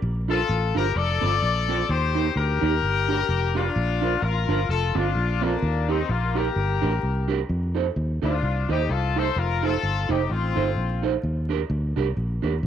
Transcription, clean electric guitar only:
0.28 D4 F4 A#4
0.75 D4 F4 A#4
1.21 C4 F4 A4
1.68 C4 F4 A4
2.15 D#4 G4 A#4
2.61 D#4 G4 A#4
3.08 D4 G4 A#4
3.55 D4 G4 A#4
4.01 D4 F4 A#4
4.48 D4 F4 A#4
4.95 C4 F4 A4
5.41 C4 F4 A4
5.89 D#4 G4 A#4
6.35 D#4 G4 A#4
6.55 muted clean electric guitar stroke
6.82 D4 G4 A#4
7.28 D4 G4 A#4
7.75 D#4 A4 C5
8.22 D#4 A4 C5
8.69 D#4 A4 C5
9.16 D#4 A4 C5
9.63 D#4 A4 C5
10.09 D#4 A4 C5
10.55 D#4 A4 C5
11.03 D#4 A4 C5
11.49 D4 G4 A#4
11.96 D4 G4 A#4
12.42 D4 G4 A#4

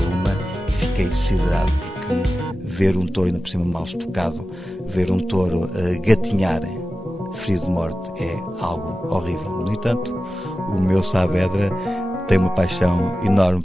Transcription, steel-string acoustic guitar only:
0.11 F#3
0.25 D#3
0.40 F#3
0.54 G#3
0.82 B3
0.97 G#3
1.11 F#3
1.39 D#3
1.53 F#3
1.68 D#4
1.81 G#4
1.96 G#3
2.10 B3
2.24 B3
2.39 D#3
2.52 F3
2.67 F#3
2.81 A#3
3.08 C#4
3.22 A#3
3.36 F#3
3.65 F3
3.79 F#3
3.93 A#3
4.08 F#3
4.22 A#3
4.36 F#3
4.51 F3
4.65 F#3
4.79 F3
4.93 F#3
5.08 A#3
5.35 C#4
5.50 A#3
5.64 F#3
5.92 F3
6.07 F#3
6.21 A#3
6.35 F#3
6.49 A#3
6.63 F#3
6.76 F3
6.91 F#3
7.05 E3
7.19 F#3
7.34 A3
7.62 C#4
7.76 A3
7.90 F#3
8.19 E3
8.33 F#3
8.47 A3
8.61 F#3
8.75 A3
8.89 F#3
9.03 E3
9.17 F#3
9.31 D#3
9.45 F#3
9.59 G#3
9.88 B3
10.02 G#3
10.16 F#3
10.44 D#3
10.58 F#3
10.72 G#3
10.86 F#3
10.99 G#3
11.14 F#3
11.28 D#3
11.43 F#3
11.56 F3
11.71 F#3
11.85 A#3
12.14 C#4
12.28 A#3
12.42 F#3
12.70 F3
12.84 F#3
12.98 A#3
13.13 F#3
13.27 A#3

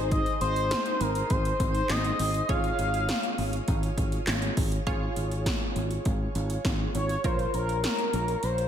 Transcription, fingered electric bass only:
Already playing: G#1
0.41 G#1
1.01 G#1
1.30 G#1
1.60 G#1
1.90 G#1
2.19 G#1
2.49 G#1
2.79 G#1
3.38 G#1
3.68 G#1
3.98 G#1
4.27 G#1
4.57 G#1
4.87 G#1
5.17 G#1
5.76 G#1
6.06 G#1
6.35 G#1
6.65 G#1
6.95 G#1
7.24 A#1
7.54 A#1
8.13 A#1
8.43 A#1

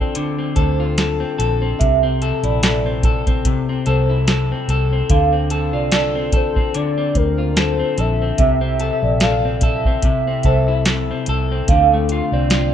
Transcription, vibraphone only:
0.56 C5
1.79 E5
2.44 D5
3.86 C5
5.10 F5
5.73 D5
7.15 C5
8.39 E5
9.03 D5
10.45 C5
11.69 F5
12.33 D5

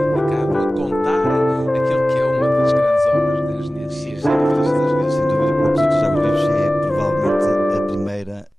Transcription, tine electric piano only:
Already playing: D3 D4 E4 F4 C5 D5
0.12 D3 D4 E4
0.17 F4 B4
0.48 G3 D4 F4
0.53 A4 B4
1.24 C3 C4 E4
1.28 A4 D5
2.37 C3 C4 E4
2.41 A4 D5
2.58 C3 C4 E4
2.63 A4 D5
3.13 D3 C4 E4
3.17 F4 D5
4.24 D3 D4 E4
4.28 C4 F4
5.37 D3 D4 E4
5.41 F4 C5
5.58 D3 D4 E4
5.63 F4 B4
6.12 D3 D4 E4
6.17 F4 A#4
6.24 B4
7.23 G3 D4 F4
7.27 A4 C5

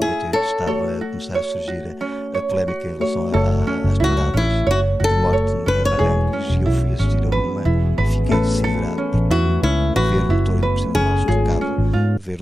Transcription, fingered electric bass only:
3.34 F#1
3.84 F#1
4.01 C#2
4.34 A1
4.66 F#1
5.00 F#1
5.67 F#1
6.00 E1
6.49 E1
6.66 B1
6.99 G#1
7.65 E1
7.98 G#1
8.31 A1
9.13 A1
9.30 E2
9.62 C#2
9.96 A1
10.28 F#1
10.94 F#1
11.28 G#1
11.78 G#1
11.94 G#2

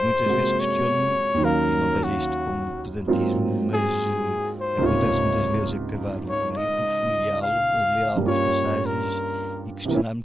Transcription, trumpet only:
Already playing: C5
0.60 C#5
1.44 A#4
2.03 F#4
3.73 G#4
4.60 C5
4.86 C#5
6.29 C#5
6.51 C#5
6.57 D#5
7.42 F5
8.27 C#5
8.86 A#4

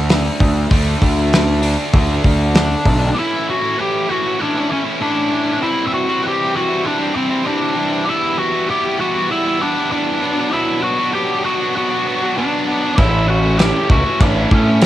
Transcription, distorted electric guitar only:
Already playing: D3 A3 D4
0.70 D3 A3 D4
1.62 D3 A3 D4
3.15 A2 E3 A3 C#4 E4
3.61 A3 C#4 E4
3.76 A2 E3 A3 C#4 E4
4.08 E3 A3 C#4 E4
4.22 A3 C#4 E4
4.38 E3 A3 C#4 E4
4.55 A3 C#4 E4
4.68 E3 A3 C#4 E4
4.84 A3 C#4 E4
5.00 A2 E3 A3 C#4 E4
5.29 E3 A3 C#4 E4
5.44 A3 C#4 E4
5.59 C3 E3 G3 C4 E4
6.06 G3 C4 E4
6.22 C3 E3 G3 C4 E4
6.53 E3 G3 C4 E4
6.68 G3 C4 E4
6.84 E3 G3 C4 E4
6.99 G3 C4 E4
7.14 E3 G3 C4 E4
7.30 G3 C4 E4
7.45 C3 E3 G3 C4 E4
7.76 E3 G3 C4 E4
7.90 G3 C4 E4
8.05 E3 G3 B3 E4
8.52 G3 B3 E4
8.67 E3 G3 B3 E4
8.99 E3 G3 B3 E4
9.14 G3 B3 E4
9.29 E3 G3 B3 E4
9.45 G3 B3 E4
9.59 E3 G3 B3 E4
9.75 G3 B3 E4
9.90 E3 G3 B3 E4
10.21 B2 F#3 B3 D4
10.35 F#3 B3 D4
10.51 B2 F#3 B3 D4
10.97 F#3 B3 D4
11.12 B2 F#3 B3 D4
11.43 B2 F#3 B3 D4
11.59 F#3 B3 D4
11.75 B2 F#3 B3 D4
11.90 F#3 B3 D4
12.06 B2 F#3 B3 D4
12.21 F#3 B3 D4
12.36 B2 F#3 B3 D4
12.67 B2 F#3 B3 D4
12.82 F#3 B3 D4
12.97 A2 E3 A3 C#4 E4
13.43 A3 C#4 E4
13.58 A2 E3 A3 C#4 E4
13.88 E3 A3 C#4 E4
14.04 A3 C#4 E4
14.20 E3 A3 C#4 E4
14.35 A3 C#4 E4
14.51 E3 A3 C#4 E4
14.65 A3 C#4 E4
14.81 A2 E3 A3

